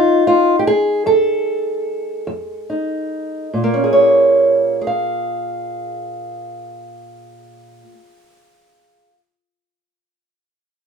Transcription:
Already playing: F2 G#3 D#4 F4
0.27 F4
0.59 G4
0.67 G#4
1.06 F2 A4
2.27 F2
2.70 D#4
3.54 A#2
3.64 A#3
3.74 C#4
3.84 G#4
3.93 C#5
4.81 G#4
4.87 F5

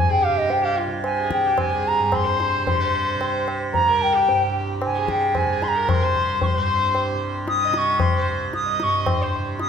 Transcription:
Already playing: C2 G2 C3 G#5
0.09 G#4 G5
0.22 G4 F5
0.28 C3
0.37 D#5
0.50 G5, tabla tin
0.63 G4 F5
0.77 F4
0.87 C3
1.04 G#5, tabla na
1.18 G#4
1.31 G5, tabla ke
1.42 C2 G4
1.58 G#5, tabla na, tabla ge
1.71 G#4
1.87 A#5
2.00 G2
2.12 C6, tabla na, tabla ge
2.25 C5
2.40 tabla te
2.58 C3
2.67 C6, tabla tin, tabla ge
2.80 C5
3.15 C3
3.21 tabla na
3.48 tabla na
3.71 C2 A#5, tabla tin, tabla ge
3.88 A#4
4.02 G5
4.14 G4
4.29 G2, tabla tin
4.82 G#5, tabla na
4.87 C3
4.95 G#4
5.08 G5, tabla ke
5.35 G#5, tabla na, tabla ge
5.44 C3
5.49 G#4
5.62 C6, tabla te
5.68 A#5
5.75 A#4
5.89 C6 C#6, tabla na, tabla ge
6.01 C2 C5
6.15 tabla ge
6.41 C6 C#6, tabla tin, tabla ge
6.56 G2 C5
6.95 tabla na
7.14 C3
7.48 D#6, tabla te
7.61 D#5
7.71 C3 D#6, tabla te
7.77 C#6
8.00 C6, tabla na, tabla ge
8.15 C5
8.27 C2
8.53 D#6, tabla te
8.67 D#5
8.80 G2 C#6, tabla te
9.02 C#6
9.06 C6, tabla na, tabla ge
9.22 C5
9.39 C3
9.59 D#6, tabla te

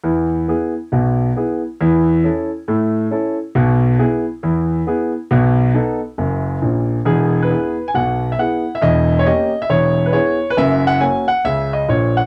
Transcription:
0.04 E2 E3
0.48 B3 E4 G#4
0.92 B1 B2
1.36 B3 E4 G#4
1.81 E2 E3
2.24 C#4 E4 A4
2.68 A2 A3
3.11 C#4 E4 A4
3.55 B1 B2
3.99 B3 E4 G#4
4.43 E2 E3
4.87 B3 E4 G#4
5.31 B1 B2
5.74 B3 D#4 A4
6.18 F#1 F#2
6.62 A#1 A#2
7.05 E1 E2 G#4
7.42 B4
7.51 B3 E4 G#4
7.88 G#5
7.94 B1 B2 F#5
8.32 E5
8.39 B3 E4 G#4 F#5
8.75 E5
8.82 E1 E2 D#5
9.19 C#5
9.25 A#3 C#4 G4 D#5
9.62 E5
9.69 E1 E2 C#5
10.06 B4
10.12 B3 E4 G#4 C#5
10.50 B4
10.57 F#1 F#2 E5
10.87 F#5
11.00 A#3 C#4 F#4 G#5
11.28 F#5
11.44 C#2 C#3 E5
11.73 D#5
11.88 A#1 A#2 C#5
12.17 F#5

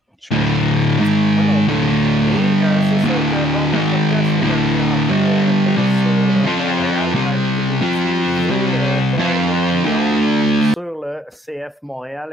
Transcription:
0.31 D2 A2 D3
0.99 G#2 D#3 G#3
1.67 D2 A2 D3
2.36 G2 D3 G3
3.04 D2 A2 D3
3.73 G#2 D#3 G#3
4.41 D2 A2 D3
5.09 G2 D3 G3
5.77 C3 G3 C4
6.46 F3 C4 F4
7.14 C3 G3 C4
7.82 F3 C4 F4
8.50 C3 G3 C4
9.18 F3 C4 F4
9.85 D3 A3 D4

